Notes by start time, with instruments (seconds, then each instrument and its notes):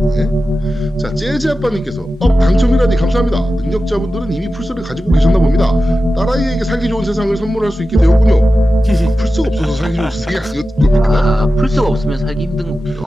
Already playing: 808-style bass D1, tine electric piano D3 A3 F#4 D5
2.20 tine electric piano F3 C4
2.25 808-style bass F1, tine electric piano A4
2.30 tine electric piano E5
5.07 tine electric piano E3 B3
5.11 808-style bass E1, tine electric piano A4
5.17 tine electric piano E5
7.92 tine electric piano A3 A4
7.97 808-style bass A1, tine electric piano C5
8.02 tine electric piano E5
10.78 tine electric piano D3 A3
10.83 808-style bass D1, tine electric piano F#4
10.88 tine electric piano D5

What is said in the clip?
네. 자, 재즈 아빠님께서, 억, 당첨이라니 감사합니다. 능력자분들은 이미 풀스를 가지고 계셨나 봅니다. 딸아이에게 살기 좋은 세상을 선물할 수 있게 되었군요. 아, 풀스가 없어서 살기 좋은 세상이 아니었던 겁니까? 아, 풀스가 없으면 살기 힘든 거군요.